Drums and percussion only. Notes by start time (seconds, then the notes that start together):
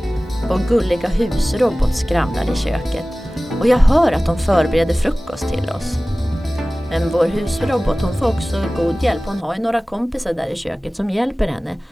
0.03 tambourine
0.16 tambourine, high conga
0.30 tambourine
0.42 tambourine
0.55 tambourine
0.68 tambourine
0.80 tambourine, muted conga
0.93 tambourine
1.05 tambourine
1.19 tambourine
1.31 tambourine
1.46 tambourine
1.57 tambourine
1.71 tambourine
1.82 tambourine, low conga
1.97 tambourine
2.09 tambourine
2.22 tambourine, high conga
2.34 tambourine
2.47 tambourine
2.59 tambourine
2.73 tambourine
2.85 tambourine, muted conga
2.99 tambourine
3.11 tambourine
3.24 tambourine, muted conga
3.36 tambourine, muted conga, high conga
3.51 tambourine
3.62 tambourine
3.76 tambourine, high conga
3.87 tambourine, low conga
4.02 tambourine
4.14 tambourine
4.27 tambourine, high conga
4.39 tambourine
4.53 tambourine
4.65 tambourine
4.79 tambourine
4.90 tambourine, muted conga
5.04 tambourine
5.16 tambourine
5.30 tambourine
5.41 tambourine
5.55 tambourine
5.67 tambourine
5.81 tambourine
5.93 tambourine, low conga
6.07 tambourine
6.18 tambourine
6.32 tambourine, high conga
6.45 tambourine
6.58 tambourine
6.70 tambourine
6.84 tambourine
6.96 tambourine, muted conga
7.09 tambourine
7.21 tambourine
7.35 tambourine, muted conga
7.46 tambourine, muted conga, high conga
7.61 tambourine
7.72 tambourine
7.86 tambourine, high conga
7.98 tambourine, low conga
8.12 tambourine
8.23 tambourine
8.37 tambourine, high conga
8.50 tambourine
8.63 tambourine
8.75 tambourine
8.89 tambourine
9.00 tambourine, muted conga
9.14 tambourine
9.26 tambourine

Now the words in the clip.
Vår gulliga husrobot skramlar i köket och jag hör att de förbereder frukost till oss. Men vår husrobot hon får också god hjälp. Hon har ju några kompisar där i köket som hjälper henne.